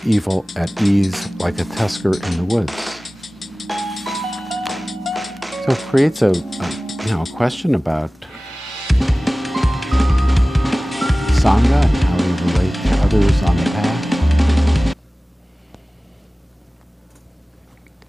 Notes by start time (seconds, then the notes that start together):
Already playing: C4 D4 D#4
0.12 F3 G3 A3 A#3 D4, tambourine
0.30 tambourine
0.49 tambourine
0.67 tambourine
0.77 snare
0.85 tambourine
1.03 tambourine
1.13 snare
1.22 tambourine
1.40 tambourine
1.58 tambourine
1.77 snare, tambourine
1.95 tambourine
2.13 tambourine
2.23 snare
2.32 tambourine
2.50 tambourine
2.68 snare, tambourine
2.73 snare, tambourine
2.78 snare, tambourine
2.82 snare, tambourine
2.87 snare, tambourine
3.05 F#3 G#3 A#3 B3 D#4, tambourine
3.23 tambourine
3.42 tambourine
3.60 tambourine
3.69 G#5, snare
3.78 tambourine
3.96 tambourine
4.06 B5, snare
4.15 tambourine
4.24 F#5
4.32 F#5, tambourine
4.50 F#5, tambourine
4.69 snare, tambourine
4.88 tambourine
5.06 F#5, tambourine
5.16 snare
5.24 tambourine
5.42 snare
5.52 C#5, tambourine
5.70 snare
5.79 tambourine
5.97 G#3 A#3 C4 C#4 F4, tambourine
6.16 tambourine
6.34 tambourine
6.52 tambourine
6.62 snare
6.71 tambourine
6.89 tambourine
6.99 snare
7.07 tambourine
7.25 tambourine
8.17 reverse cymbal
8.89 C2, kick, ride
9.00 snare
9.08 kick, ride
9.27 snare, ride
9.36 snare
9.45 ride
9.55 C6, snare
9.63 kick, ride
9.73 ride
9.82 ride
9.91 C2 D#6, snare
10.00 snare, ride
10.10 D#6, kick
10.18 ride
10.28 snare
10.36 C2, kick, ride
10.55 kick, ride
10.64 snare
10.72 snare, ride
10.91 A#3 C4 D4 D#4 G4, open hi-hat
11.01 F6, snare
11.09 kick, ride
11.28 C2, ride
11.38 kick
11.46 snare, ride
11.56 snare
11.64 snare, ride
11.82 G1, kick, ride
11.93 snare
12.01 kick, ride
12.19 snare, ride
12.28 snare
12.38 ride
12.47 snare
12.55 kick, ride
12.65 ride
12.74 ride
12.84 G1, snare
12.92 snare, ride
13.03 kick
13.10 ride
13.20 snare
13.29 G1, kick, ride
13.47 kick, ride
13.57 snare
13.66 snare, ride
13.84 F3 G3 A3 A#3 D4, snare, ride
13.94 snare
14.03 ride
14.12 snare, ride
14.20 D2, snare
14.31 ride
14.39 snare, ride
14.48 snare, ride
14.57 snare, ride
14.67 snare, ride
14.75 G#1, kick, ride
14.85 snare